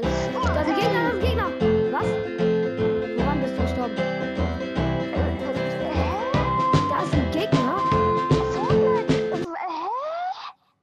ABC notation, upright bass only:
X:1
M:4/4
L:1/8
Q:"Swing" 1/4=152
K:C
V:1 name="Upright bass" clef=bass
C,, z E,, z G,, E,, E,, z | F,,, z A,,, z C,, A,,, A,,, z | C,, z E,, z G,, E,, E,, z | C,, z E,, z G,, E,, E,, z |
C,, z G,, z E,, z A,,, G,, | F,,, z C,, z A,,, z D,, A,,, |]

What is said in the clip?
ich? Da ist ein Gegner, da ist ein Gegner! Was? Woran bist du gestorben? Äh, äh, hä? Da ist ein Gegner? Fortnite? Äh, hä?